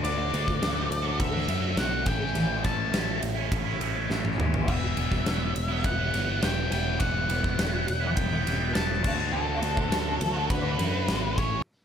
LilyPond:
<<
  \new Staff \with { instrumentName = "Lead electric guitar" } { \time 4/4 \key d \major \tempo 4 = 103 d''2 e''4 fis''8 g''8~ | g''8 a''4 r2 r8 | e''2 fis''4 g''8 g''8 | fis''2 g''4 a''8 a''8 |
a'2 b'4. cis''8 | }
  \new Staff \with { instrumentName = "Overdriven electric guitar" } { \time 4/4 \key d \major <d a d' fis'>8 <d a d' fis'>8 <d a d' fis'>16 <a d' fis'>8 <a d' fis'>8 <a d' fis'>16 <d a d' fis'>16 <a d' fis'>16 <d a d' fis'>8 <a, e a cis' e'>16 <a cis' e'>16 | <a, e a cis' e'>8 <e a cis' e'>8 <a, e a cis' e'>16 <a cis' e'>8 <a cis' e'>8 <a cis' e'>16 <e a cis' e'>16 <a cis' e'>16 <a, e a cis' e'>8 <e a cis' e'>16 <a cis' e'>16 | <e g b e'>8 <e g b e'>8 <e g b e'>16 <g b e'>8 <g b e'>8 <g b e'>16 <e g b e'>16 <g b e'>16 <e g b e'>8 <e g b e'>16 <g b e'>16 | <e g b e'>8 <e g b e'>8 <e g b e'>16 <g b e'>8 <g b e'>8 <g b e'>16 <e g b e'>16 <g b e'>16 <e g b e'>8 <d a d' fis'>16 <a d' fis'>16 |
<d a d' fis'>8 <d a d' fis'>8 <d a d' fis'>16 <a d' fis'>8 <a d' fis'>8 <a d' fis'>16 <d a d' fis'>16 <a d' fis'>16 <d a d' fis'>8 <a, e a cis' e'>16 <a cis' e'>16 | }
  \new Staff \with { instrumentName = "Picked electric bass" } { \clef bass \time 4/4 \key d \major d,8 d,8 d,8 d,8 d,8 fis,8 b,,8 a,,8 | a,,8 a,,8 a,,8 a,,8 a,,8 a,,8 a,,8 dis,8 | e,,8 e,,8 e,,8 e,,8 e,,8 g,,8 e,,8 e,,8 | e,,8 e,,8 e,,8 e,,8 e,,8 e,,8 e,,8 d,8 |
d,8 d,8 d,8 d,8 d,8 fis,8 gis,,8 a,,8 | }
  \new DrumStaff \with { instrumentName = "Drums" } \drummode { \time 4/4 cymr8 cymr16 <bd sn>16 <cymr sn>8 cymr8 <bd cymr>8 cymr8 <cymr sn>8 <bd cymr sn>8 | cymr8 <bd cymr>8 <cymr sn>8 cymr8 <bd cymr>8 cymr8 sn16 tommh16 toml16 tomfh16 | <cymc bd>8 cymr16 <bd sn>16 <cymr sn>8 cymr8 <bd cymr>8 <cymr sn>8 <cymr sn>8 <cymr sn>8 | <bd cymr>8 cymr16 bd16 <cymr sn>8 cymr8 <bd cymr>8 <cymr sn>8 <cymr sn>8 <cymc bd>8 |
r8 cymr16 bd16 <cymr sn>8 cymr8 <bd cymr>8 cymr8 <cymr sn>8 <bd cymr sn>8 | }
>>